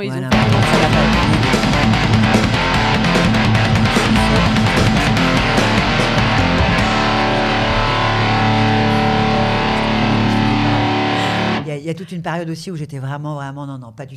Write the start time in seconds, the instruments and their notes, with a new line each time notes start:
0.32 sub bass D1, distorted electric guitar D2 A2, kick, crash
0.42 sub bass D1, distorted electric guitar D2 A2, kick
0.52 sub bass D1, distorted electric guitar D2 A2, kick, crash
0.62 sub bass D#1, distorted electric guitar D#2 A#2 D#3, kick
0.73 snare, crash
0.83 sub bass D1, distorted electric guitar D2 A2, kick
0.92 sub bass A1, distorted electric guitar A2 E3 A3, kick, crash
1.13 sub bass A#1, distorted electric guitar A#2 F3, kick, crash
1.23 sub bass D1, distorted electric guitar D2 A2, kick
1.33 sub bass D1, distorted electric guitar D2 A2, kick, crash
1.43 sub bass F1, distorted electric guitar F2 C3, kick, snare
1.53 sub bass D1, distorted electric guitar D2 A2, snare, crash
1.63 sub bass D1, distorted electric guitar D2 A2, kick
1.73 sub bass G1, distorted electric guitar G2 D3, kick, crash
1.83 sub bass D1, distorted electric guitar D2 A2, kick
1.93 sub bass G#1, distorted electric guitar G#2 D#3, kick, crash
2.04 sub bass D1, distorted electric guitar D2 A2, kick
2.13 sub bass D1, distorted electric guitar D2 A2, kick, crash
2.23 sub bass D1, distorted electric guitar D2 A2, kick
2.33 sub bass D1, distorted electric guitar D2 A2, snare, crash
2.42 sub bass D1, distorted electric guitar D2 A2, kick
2.53 sub bass F1, distorted electric guitar F2 C3 F3, kick, crash
2.73 sub bass D1, distorted electric guitar D2 A2 D3, kick, crash
2.94 sub bass D1, distorted electric guitar D2 A2, kick, crash
3.04 sub bass F1, distorted electric guitar F2 C3 F3, kick, snare
3.14 snare, crash
3.24 sub bass D1, distorted electric guitar D2 A2, kick
3.34 sub bass D1, distorted electric guitar D2 A2, kick, crash
3.45 sub bass D1, distorted electric guitar D2 A2, kick
3.54 sub bass D1, distorted electric guitar D2 A2, kick, crash
3.65 sub bass D1, distorted electric guitar D2 A2, kick
3.75 sub bass D1, distorted electric guitar D2 A2, kick, crash
3.85 sub bass D#1, distorted electric guitar D#2 A#2 D#3, kick
3.96 snare, crash
4.06 sub bass D1, distorted electric guitar D2 A2, kick
4.16 sub bass A1, distorted electric guitar A2 E3 A3, kick, crash
4.36 sub bass A#1, distorted electric guitar A#2 F3, kick, crash
4.46 sub bass D1, distorted electric guitar D2 A2, kick
4.56 sub bass D1, distorted electric guitar D2 A2, kick, snare, crash
4.66 sub bass F1, distorted electric guitar F2 C3, kick, snare
4.76 sub bass D1, distorted electric guitar D2 A2, snare, crash
4.86 sub bass D1, distorted electric guitar D2 A2, kick
4.96 sub bass G1, distorted electric guitar G2 D3, kick, crash
5.06 sub bass D1, distorted electric guitar D2 A2, kick
5.17 sub bass F1, distorted electric guitar F2 C3 F3, kick, crash
5.37 sub bass D#1, distorted electric guitar D#2 A#2 D#3, kick, crash
5.57 sub bass D1, distorted electric guitar D2 A2 D3, snare, crash
5.77 sub bass G1, distorted electric guitar G2 D3, kick, crash
5.88 sub bass D#1, distorted electric guitar D#2 A#2 D#3
5.99 snare
6.18 sub bass D1, distorted electric guitar D2 A2 D3, kick
6.38 sub bass F1, distorted electric guitar F2 C3 F3, mid tom
6.58 sub bass C2, distorted electric guitar C3 G3, floor tom
6.69 sub bass F1, distorted electric guitar F2 C3
6.78 sub bass D1, distorted electric guitar D2 A2, kick, crash
6.83 distorted electric guitar D3